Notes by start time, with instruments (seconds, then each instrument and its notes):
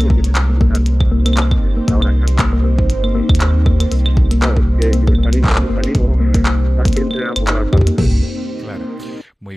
Already playing: sub bass C2, ambient pad A#3 C4 D#4 G4 C5
0.01 closed hi-hat
0.10 synth arpeggio sound A#3, kick
0.24 closed hi-hat
0.35 clap, closed hi-hat
0.49 synth arpeggio sound A#3
0.61 synth arpeggio sound A#3, kick
0.75 synth arpeggio sound A#3, closed hi-hat
0.86 closed hi-hat
1.00 kick, claves
1.11 synth arpeggio sound A#3
1.26 synth arpeggio sound A#3, closed hi-hat, claves
1.33 synth arpeggio sound A#3, clap, closed hi-hat, claves
1.42 claves
1.51 kick, claves
1.62 sub bass G1
1.77 synth arpeggio sound A#3
1.88 sub bass C2, synth arpeggio sound A#3, kick, closed hi-hat
2.02 synth arpeggio sound A#3, claves
2.28 closed hi-hat
2.39 synth arpeggio sound A#3, kick, clap, closed hi-hat
2.53 synth arpeggio sound A#3
2.64 synth arpeggio sound A#3
2.78 kick
2.90 sub bass G1, closed hi-hat
3.04 synth arpeggio sound A#3, claves
3.15 synth arpeggio sound A#3
3.29 sub bass D#2, synth arpeggio sound A#3, kick, claves
3.35 closed hi-hat
3.41 clap, closed hi-hat
3.66 synth arpeggio sound A#3, kick, claves
3.80 synth arpeggio sound A#3, closed hi-hat, claves
3.91 sub bass C2, synth arpeggio sound A#3, closed hi-hat
4.06 claves
4.17 kick
4.31 synth arpeggio sound A#3, closed hi-hat
4.42 synth arpeggio sound A#3, clap, closed hi-hat
4.56 synth arpeggio sound A#3, kick
4.82 closed hi-hat
4.93 synth arpeggio sound A#3, closed hi-hat
5.07 synth arpeggio sound A#3, kick, claves
5.15 synth arpeggio sound A#3, claves
5.23 claves
5.33 closed hi-hat
5.44 kick, clap
5.47 clap
5.50 clap
5.53 clap
5.55 synth arpeggio sound A#3, clap
5.69 sub bass G1, synth arpeggio sound A#3
5.83 synth arpeggio sound A#3, closed hi-hat
5.95 sub bass C2, kick, closed hi-hat
6.20 synth arpeggio sound A#3
6.34 synth arpeggio sound A#3, kick, closed hi-hat
6.45 synth arpeggio sound A#3, clap, closed hi-hat
6.85 synth arpeggio sound A#3, kick, closed hi-hat
6.88 closed hi-hat
6.93 synth arpeggio sound A#3, closed hi-hat
6.97 closed hi-hat
7.11 synth arpeggio sound A#3, claves
7.14 claves
7.16 claves
7.19 claves
7.22 claves
7.29 claves
7.33 sub bass G1, synth arpeggio sound C5, closed hi-hat, claves
7.36 claves
7.47 synth arpeggio sound D#4, clap, closed hi-hat
7.73 sub bass F2, synth arpeggio sound G4, kick, claves
7.77 kick
7.81 kick
7.87 synth arpeggio sound A#3, closed hi-hat
7.98 sub bass C2, synth arpeggio sound A#3, kick, floor tom, crash